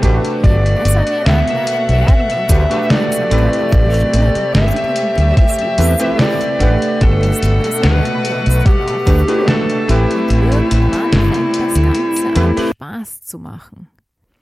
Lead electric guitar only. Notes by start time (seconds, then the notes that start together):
0.44 D5
1.26 E5
2.08 E5
2.91 D5
3.73 D5
4.55 E5
5.38 E5
6.19 D5
7.02 A4
7.84 B4
8.66 G4
9.49 A4
9.90 E4